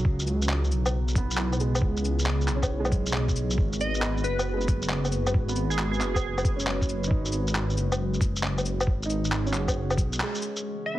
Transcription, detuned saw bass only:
0.05 0.73 C#2 loud
0.72 1.81 B1 loud
1.82 2.49 C#2 loud
2.48 3.57 B1 loud
3.58 4.26 G#1 medium
4.24 5.33 F#1 loud
5.35 6.03 G#1 loud
6.01 7.10 F#1 loud
7.11 7.79 G#1 loud
7.77 8.87 F#1 loud
8.87 9.55 G#1 loud
9.54 9.97 F#1 loud
9.98 10.20 B1 loud

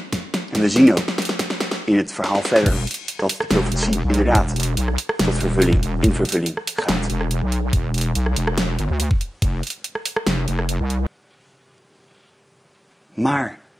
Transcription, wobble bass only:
2.66 2.86 E1 loud
3.50 3.70 E1 loud
3.72 4.02 E1 medium
4.04 4.33 B1 medium
4.35 4.76 E1 medium
4.77 4.97 B1 loud
5.19 5.39 E1 loud
5.41 6.02 E1 medium
6.04 6.24 E1 loud
6.89 7.08 E1 loud
7.10 7.40 E1 medium
7.42 7.71 B1 medium
7.73 8.14 E1 medium
8.15 8.35 B1 medium
8.36 8.77 E1 loud
8.79 8.88 G1 medium
8.90 9.09 D2 medium
9.42 9.62 F1 medium
10.27 10.46 F1 loud
10.48 10.78 F1 loud
10.80 11.07 C2 loud

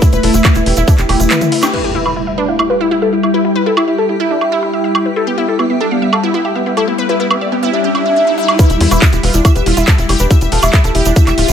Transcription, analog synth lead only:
0.02 0.08 E4 medium
0.13 0.18 E4 medium
0.23 0.29 A4 loud
0.34 0.40 E4 medium
0.45 0.51 E4 medium
0.55 0.61 E4 medium
0.66 0.72 E4 medium
0.77 0.83 E4 medium
0.88 1.65 E4 loud
1.73 1.79 B4 loud
1.84 1.90 E4 medium
1.95 2.01 E4 medium
2.06 2.11 B4 loud
2.16 2.22 E4 medium
2.27 2.33 E4 medium
2.38 2.43 B4 medium
2.48 2.54 E4 medium
2.59 2.65 E4 medium
2.70 2.76 B4 medium
2.80 2.86 E4 medium
2.91 2.97 E4 medium
3.02 3.08 A4 medium
3.13 3.18 E4 medium
3.23 3.29 E4 medium
3.34 3.40 B4 medium
3.45 3.51 E4 medium
3.56 3.61 E4 medium
3.66 3.72 A4 medium
3.77 3.83 E4 medium
3.88 3.93 E4 medium
3.98 4.04 A4 medium
4.09 4.15 E4 medium
4.20 4.26 E4 medium
4.31 5.08 E4 medium
5.16 5.22 A4 loud
5.27 5.33 B3 medium
5.38 5.43 B3 medium
5.48 5.54 A4 loud
5.59 5.65 B3 medium
5.70 5.76 B3 medium
5.81 5.86 A4 medium
5.91 5.97 B3 medium
6.02 6.08 B3 medium
6.13 6.18 A4 medium
6.23 6.29 B3 medium
6.34 6.40 B3 medium
6.45 6.51 G4 medium
6.56 6.61 B3 medium
6.66 6.72 B3 medium
6.77 6.83 A4 medium
6.88 6.93 B3 medium
6.98 7.04 B3 medium
7.09 7.15 B4 medium
7.20 7.26 B3 medium
7.31 7.36 B3 medium
7.41 7.47 D5 medium
7.52 7.58 B3 medium
7.63 7.68 B3 medium
7.73 8.51 E5 loud
8.59 8.65 B4 loud
8.70 8.76 E4 medium
8.81 8.86 E4 medium
8.91 8.97 B4 loud
9.02 9.08 E4 medium
9.13 9.18 E4 medium
9.23 9.29 B4 loud
9.34 9.40 E4 medium
9.45 9.51 E4 medium
9.56 9.61 B4 medium
9.66 9.72 E4 medium
9.77 9.83 E4 medium
9.88 9.93 A4 medium
9.98 10.04 E4 medium
10.09 10.15 E4 medium
10.20 10.26 B4 medium
10.31 10.36 E4 medium
10.41 10.47 E4 medium
10.52 10.58 A4 loud
10.63 10.69 E4 medium
10.73 10.79 E4 medium
10.84 10.90 A4 medium
10.95 11.01 E4 medium
11.06 11.11 E4 medium
11.16 11.52 E4 medium

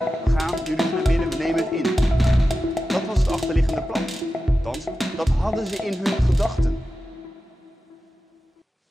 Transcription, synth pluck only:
0.00 0.10 B4 medium
0.27 0.37 E4 medium
0.40 0.52 E4 medium
0.53 0.63 E4 loud
0.79 0.85 E4 medium
0.93 1.02 F#4 medium
1.06 1.16 E5 medium
1.19 1.31 E4 loud
1.32 1.44 E4 medium
1.45 1.58 E4 medium
1.58 1.71 A4 loud
1.72 1.81 E4 medium
1.85 1.91 F#4 medium
1.98 2.08 E4 medium
2.11 2.17 E5 medium
2.24 2.34 E5 loud
2.37 2.47 E4 medium
2.51 2.63 E4 medium
2.64 2.74 E4 loud
2.90 2.96 E4 medium
3.03 3.13 F#4 medium
3.16 3.26 E5 medium
3.30 3.41 E4 loud
3.43 3.55 E4 medium
3.56 3.68 E4 medium
3.69 3.79 E4 medium
3.82 3.88 E5 medium
3.95 4.05 B4 medium
4.22 4.31 E4 medium
4.35 4.47 E4 medium
4.48 4.58 E4 loud
4.74 4.80 E4 medium
4.87 4.97 F#4 medium
5.01 5.10 E5 medium
5.14 5.26 E4 loud
5.27 5.39 E4 medium
5.40 5.52 E4 medium
5.53 5.63 E4 medium
5.66 5.72 E5 medium
5.80 5.89 B4 medium
6.06 6.16 E4 medium
6.19 6.31 E4 medium
6.32 6.42 E4 loud
6.59 6.83 E4 medium

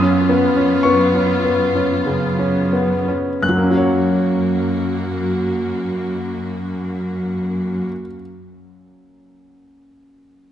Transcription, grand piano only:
0.00 3.38 F#2 medium
0.00 0.45 C#4 soft
0.00 0.80 D#6 medium
0.29 0.73 B3 soft
0.56 0.84 C#4 soft
0.83 1.31 B3 soft
0.83 2.69 C#6 soft
1.15 1.44 C#4 soft
1.45 1.93 B3 soft
1.75 2.25 C#4 soft
2.06 2.59 C#3 soft
2.39 2.95 C#4 soft
2.73 3.29 B3 soft
3.08 3.42 C#4 soft
3.42 7.86 F#2 soft
3.42 7.86 F#6 soft
3.49 7.92 F#3 soft
3.57 8.00 A#3 soft
3.63 8.07 C#4 soft
3.71 8.14 F#4 soft
3.77 8.20 C#5 soft

